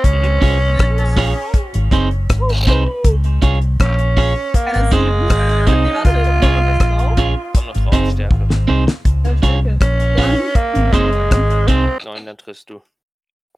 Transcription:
<<
  \new Staff \with { instrumentName = "Clean electric guitar" } { \time 4/4 \key des \major \tempo 4 = 80 r8 <des' f' aes' des''>8 r8 <des' f' aes' des''>8 r8 <c' ees' aes' c''>8 r8 <c' ees' aes' c''>8 | r8 <des' f' aes' des''>8 r8 <des' f' aes' des''>8 r8 <c' ees' aes' c''>8 r8 <c' ees' aes' c''>8 | r8 <des' f' aes' des''>8 r8 <des' f' aes' des''>8 r8 <c' ees' aes' c''>8 r8 <c' ees' aes' c''>8 | r8 <des' f' aes' des''>8 r8 <des' f' aes' des''>8 r8 <c' ees' aes' c''>8 r8 <c' ees' aes' c''>8 | }
  \new Staff \with { instrumentName = "Tenor saxophone" } { \time 4/4 \key des \major des'2 r2 | r4 des'4 bes8 aes4 ees'8 | f'2 r2 | r4 des'4 bes8 aes4 c'8 | }
  \new Staff \with { instrumentName = "Fingered electric bass" } { \clef bass \time 4/4 \key des \major des,8 c,8 bes,,8. r8 aes,,16 ges,,8 aes,,8 c,16 r16 | des,8 c,8 bes,,8. r8 aes,,16 ges,,8 aes,,8 c,16 r16 | des,8 c,8 bes,,8. r8 aes,,16 ges,,8 aes,,8 c,16 r16 | des,8 c,8 bes,,8. r8 aes,,16 r8 aes,,8 c,16 r16 | }
  \new DrumStaff \with { instrumentName = "Drums" } \drummode { \time 4/4 <hh bd>16 hh16 <hho bd>8 <hh bd ss>16 hh16 <hho bd ss>8 <hh bd>16 hh16 <hh bd>16 hh16 <hh bd ss>16 hh16 <hh bd>8 | <hh bd>16 hh16 <hh bd>16 hh16 <hh bd ss>16 hh16 <hho bd>8 <hh bd>16 hh16 <hh bd>8 <hh bd ss>16 hh16 <hh bd>8 | <hh bd>16 hh16 <hh bd>8 <hh bd ss>16 hh16 <hh bd>8 <hh bd>16 hh16 <hh bd>16 hh16 bd16 sn8 sn16 | <hh bd>16 hh16 <hh bd>8 <hh bd ss>16 hh16 <hho bd>8 <hh bd>16 hh16 <hh bd>16 hh16 <hh bd ss>16 hh16 <hh bd>8 | }
>>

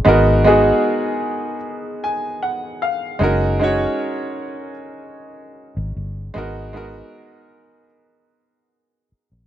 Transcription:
<<
  \new Staff \with { instrumentName = "Grand piano" } { \time 4/4 \key gis \dorian \tempo 4 = 76 <gis b dis' fis' ais'>8 <gis b dis' fis' gis'>4. r8 gis''8 fis''8 eis''8 | <gis cis' dis' fis' ais'>8 <gis cis' dis' fis' cis''>4. r2 | <gis b dis' fis' ais'>8 <gis b dis' fis' ais'>4. r2 | }
  \new Staff \with { instrumentName = "Fingered electric bass" } { \clef bass \time 4/4 \key gis \dorian gis,,4 r2. | fis,,4 r2 r16 gis,,16 g,,8 | gis,,4 r2 r8. ais,,16 | }
>>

